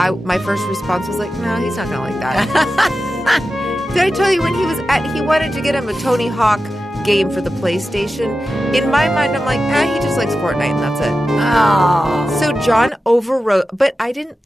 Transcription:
Already playing: tuba A#1
0.06 french horn section D#4 G4 A#4
0.31 tuba G#2, trombone section D#3 G#3, cornet D#5, piccolo D#6, concert bass drum, snare, crash
0.44 cornet C5, piccolo C6, snare
0.57 french horn section C4 D#4 G#4, snare
0.82 tuba D#2, cornet A#4, piccolo A#5, concert bass drum, snare
1.08 french horn section C4 D#4 G#4
1.21 cornet G#4, piccolo G#5, snare
1.33 tuba F2, trombone section F3, concert bass drum, snare
1.46 cornet C5, piccolo C6
1.59 french horn section C4 F4 G#4
1.72 snare
1.84 tuba C2, cornet G#4, piccolo G#5, concert bass drum, snare
2.10 french horn section C4 F4 G#4, snare
2.23 cornet C5, piccolo C6
2.35 tuba C#2, trombone section F3 A#3, cornet D#5, piccolo D#6, concert bass drum, snare
2.48 cornet C#5, piccolo C#6, snare
2.61 french horn section A#3 F4 A#4, snare
2.85 tuba C#2, cornet C5, piccolo C6, concert bass drum, snare
3.12 french horn section A#3 F4 A#4
3.24 cornet A#4, piccolo A#5, snare
3.36 tuba C#2, concert bass drum, snare
3.50 cornet C#5, piccolo C#6
3.62 french horn section A#3 F4 A#4
3.77 snare
3.87 tuba C#2, cornet G#4, piccolo G#5, concert bass drum, snare
4.11 french horn section A#3 F4 A#4, cornet D#5, piccolo D#6, snare
4.21 cornet C#5, piccolo C#6
4.38 tuba D#2, trombone section G#3 C4, cornet C5, piccolo C6, concert bass drum, snare, crash
4.52 cornet A#4, piccolo A#5, snare
4.64 french horn section C4 D#4 G#4, snare
4.89 tuba D#2, cornet G#4, piccolo G#5, concert bass drum, snare
5.16 french horn section C4 D#4 G#4
5.29 cornet G4, piccolo G5, snare
5.41 tuba D#2, trombone section G3 A#3, concert bass drum, snare
5.54 cornet A#4, piccolo A#5
5.66 french horn section A#3 D#4 G4
5.79 cornet G4, piccolo G5, snare
5.91 tuba A#1, cornet C5, piccolo C6, concert bass drum, snare
6.06 cornet A#4, piccolo A#5
6.18 french horn section A#3 D#4 G4, snare
6.42 tuba G#2, trombone section G#3 C4, cornet G#4, piccolo G#5, concert bass drum, snare
6.56 snare
6.68 french horn section C4 D#4 G#4, snare
6.93 tuba D#2, trombone section D#4, concert bass drum, snare
7.06 trombone section C#4
7.20 french horn section C4 D#4 G#4
7.32 snare
7.45 tuba G#2, trombone section C4, concert bass drum, snare
7.70 euphonium A#2, french horn section C4 D#4 G#4, cornet A#4
7.82 euphonium G#2, trombone section A#3, cornet G#4
7.95 tuba D#2, euphonium A#2, cornet A#4, concert bass drum, snare
8.08 trombone section C#4
8.21 euphonium C3, french horn section C4 D#4 G#4, cornet C5
8.46 tuba C#2, euphonium C#3, trombone section A#3, cornet C#5, concert bass drum, crash
8.72 french horn section C#4 F4 G#4, snare
8.84 euphonium D#3, cornet D#5
8.97 tuba G#1, euphonium F3, trombone section G#3, cornet F5, concert bass drum, snare
9.23 french horn section C#4 F4 G#4, snare
9.35 euphonium D#3, cornet D#5, snare
9.46 tuba C#2, euphonium C#3, trombone section C#4, cornet C#5, concert bass drum, snare
9.74 french horn section C#4 F4 G#4, trombone section F4, snare
9.99 tuba G#1, concert bass drum
10.23 euphonium D#3, french horn section C#4 F4 G#4, cornet D#5, snare
10.50 tuba D2, euphonium D3, trombone section A#3, cornet D5, concert bass drum
10.75 french horn section A#3 F4 G#4, trombone section D4, snare
11.01 tuba D2, trombone section F4, concert bass drum, snare
11.26 euphonium C3, french horn section A#3 F4 G#4, trombone section D4, cornet C5, snare
11.40 snare
11.52 tuba D2, euphonium A#2, cornet A#4, concert bass drum, snare
11.78 euphonium C3, french horn section A#3 F4 G#4, cornet C5, snare
11.91 euphonium A#2, cornet A#4
12.04 tuba D2, euphonium C3, trombone section F4, cornet C5, concert bass drum
12.29 euphonium D3, french horn section A#3 F4 G#4, cornet D5, snare
12.54 tuba D#2, euphonium D#3, trombone section D#4, cornet D#5, concert bass drum, crash
12.80 french horn section A#3 D#4 G4, snare

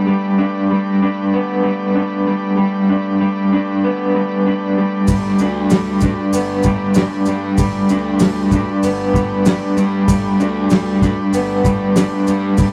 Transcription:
Already playing: transistor combo organ A3 G4 B4 D5, clean electric guitar B3 D4
0.07 clean electric guitar G3
0.38 clean electric guitar D4
0.71 clean electric guitar G3
1.02 clean electric guitar D4
1.34 clean electric guitar B3
1.64 clean electric guitar G3
1.95 clean electric guitar D4
2.27 clean electric guitar G3
2.57 clean electric guitar G3
2.90 clean electric guitar D4
3.21 clean electric guitar G3
3.53 clean electric guitar D4
3.84 clean electric guitar B3
4.15 clean electric guitar G3
4.46 clean electric guitar D4
4.78 clean electric guitar G3
5.08 picked electric bass G1, clean electric guitar G3, kick, open hi-hat, maracas
5.39 picked electric bass D2, clean electric guitar D4, maracas
5.70 clean electric guitar G3, snare, open hi-hat, maracas
6.00 clean electric guitar D4, kick, snare, maracas
6.33 picked electric bass G1, clean electric guitar B3, open hi-hat, maracas
6.63 clean electric guitar G3, kick, maracas
6.94 clean electric guitar D4, snare, open hi-hat, maracas
7.25 picked electric bass G2, clean electric guitar G3, maracas
7.58 picked electric bass G1, clean electric guitar G3, kick, open hi-hat, maracas
7.89 picked electric bass D2, clean electric guitar D4, maracas
8.19 clean electric guitar G3, snare, open hi-hat, maracas
8.51 clean electric guitar D4, kick, maracas
8.83 picked electric bass G1, clean electric guitar B3, open hi-hat, maracas
9.14 clean electric guitar G3, kick, maracas
9.46 clean electric guitar D4, snare, open hi-hat, maracas
9.77 picked electric bass G2, clean electric guitar G3, maracas
10.08 picked electric bass G1, clean electric guitar G3, kick, open hi-hat, maracas
10.40 picked electric bass D2, clean electric guitar D4, maracas
10.70 clean electric guitar G3, snare, open hi-hat, maracas
11.02 clean electric guitar D4, kick, snare, maracas
11.33 picked electric bass G1, clean electric guitar B3, open hi-hat, maracas
11.64 clean electric guitar G3, kick, maracas
11.96 clean electric guitar D4, snare, open hi-hat, maracas
12.27 picked electric bass G2, clean electric guitar G3, maracas
12.58 picked electric bass G1, clean electric guitar G3, kick, open hi-hat, maracas

